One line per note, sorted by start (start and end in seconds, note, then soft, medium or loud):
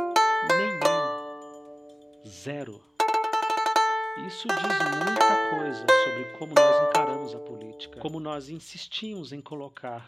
0.00 1.53 G3 medium
0.00 0.13 F4 medium
0.16 0.48 A4 medium
0.49 0.82 C5 medium
0.81 2.98 D3 medium
0.81 3.33 D5 medium
3.00 3.07 A4 medium
3.08 3.13 A4 medium
3.14 3.22 A4 medium
3.24 3.31 A4 soft
3.33 3.39 A4 medium
3.42 3.48 A4 soft
3.50 3.55 A4 medium
3.57 3.63 A4 soft
3.66 3.71 A4 medium
3.76 4.44 A4 medium
4.49 4.55 G4 medium
4.57 4.63 G4 soft
4.64 4.69 G4 medium
4.70 4.77 G4 soft
4.80 4.85 G4 medium
4.86 4.91 G4 soft
4.92 4.99 G4 soft
5.01 5.06 G4 soft
5.07 5.14 G4 medium
5.16 6.56 A2 medium
5.21 5.62 A4 medium
5.62 5.85 G4 medium
5.88 6.54 C5 medium
6.56 8.21 D3 medium
6.56 6.89 D5 loud
6.95 8.21 A4 loud